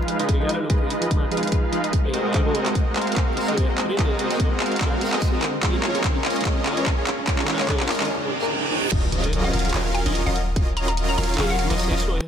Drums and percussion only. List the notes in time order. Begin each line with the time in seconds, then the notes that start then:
0.08 closed hi-hat
0.20 closed hi-hat
0.29 kick, closed hi-hat
0.49 closed hi-hat
0.70 kick, closed hi-hat
0.90 closed hi-hat
1.02 closed hi-hat
1.11 kick, closed hi-hat
1.31 closed hi-hat
1.37 closed hi-hat
1.43 closed hi-hat
1.47 closed hi-hat
1.52 kick, closed hi-hat
1.73 closed hi-hat
1.84 closed hi-hat
1.93 kick, closed hi-hat
2.14 closed hi-hat
2.34 kick, clap, closed hi-hat
2.55 closed hi-hat
2.66 clap, closed hi-hat
2.75 kick, closed hi-hat
2.96 clap, closed hi-hat
3.02 closed hi-hat
3.07 closed hi-hat
3.12 closed hi-hat
3.16 kick, clap, closed hi-hat
3.37 closed hi-hat
3.48 closed hi-hat
3.58 kick, closed hi-hat
3.78 clap, closed hi-hat
3.99 kick, clap, closed hi-hat
4.19 closed hi-hat
4.31 closed hi-hat
4.40 kick, closed hi-hat
4.60 clap, closed hi-hat
4.66 closed hi-hat
4.72 closed hi-hat
4.76 closed hi-hat
4.81 kick, clap, closed hi-hat
5.01 closed hi-hat
5.13 clap, closed hi-hat
5.22 kick, closed hi-hat
5.42 clap, closed hi-hat
5.63 kick, clap, closed hi-hat
5.83 clap, closed hi-hat
5.95 closed hi-hat
6.04 kick, clap, closed hi-hat
6.25 clap, closed hi-hat
6.30 closed hi-hat
6.36 closed hi-hat
6.41 closed hi-hat
6.45 kick, clap, closed hi-hat
6.66 clap, closed hi-hat
6.77 closed hi-hat
6.86 kick, clap, closed hi-hat
7.07 clap, closed hi-hat
7.27 kick, clap, closed hi-hat
7.39 clap
7.48 clap, closed hi-hat
7.59 clap, closed hi-hat
7.68 kick, clap, closed hi-hat
7.80 clap
7.89 clap, closed hi-hat
7.95 closed hi-hat
8.00 clap, closed hi-hat
8.05 closed hi-hat
8.92 kick, closed hi-hat, crash
9.12 closed hi-hat
9.24 closed hi-hat
9.33 closed hi-hat
9.53 closed hi-hat
9.59 closed hi-hat
9.65 closed hi-hat
9.69 closed hi-hat
9.74 clap, closed hi-hat
9.95 closed hi-hat
10.06 closed hi-hat
10.15 closed hi-hat
10.36 closed hi-hat
10.56 kick, closed hi-hat
10.77 closed hi-hat
10.88 closed hi-hat
10.97 closed hi-hat
11.18 closed hi-hat
11.23 closed hi-hat
11.29 closed hi-hat
11.34 closed hi-hat
11.38 clap, closed hi-hat
11.59 closed hi-hat
11.70 closed hi-hat
11.79 closed hi-hat
12.00 closed hi-hat